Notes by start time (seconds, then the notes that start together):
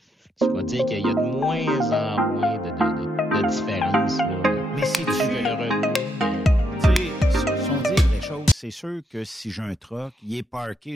0.41 D#3 A#3 C4 D#4 G4 C5
0.79 C5
1.04 A#3 C4 D#4 F4
1.17 D#5
1.42 G5
1.67 A#3 C4 D#4 G4
1.80 F5
1.92 D#5
2.17 A3 C4 D#4 F4 G5
2.43 F5
2.80 A3 C4 D#4 F4 F5
3.19 D#5
3.31 A3 C4 D#4 G4
3.44 F5
3.81 G5
3.94 A3 C4 D#4 G4 F5
4.19 F5
4.44 G#3 C4 D#4 G#4 C5, swell
4.82 C5
4.95 finger snap
5.07 G#3 C4 D#4 G#4
5.20 D#5
5.45 F5
5.70 G#3 C4 D#4 G#4
5.83 D#5
5.95 C5, finger snap
6.21 G#3 C4 D#4 A#4 F5
6.46 G2 A#3 G4 A#4 D5 D#5, kick
6.84 G2 A#3 D4 D#4 G4 D#5, kick
6.96 finger snap
7.22 D5, kick
7.34 G2 A#3 D4 D#4 G4
7.47 D#5
7.85 D5
7.97 kick, snare
8.48 kick, crash, downlifter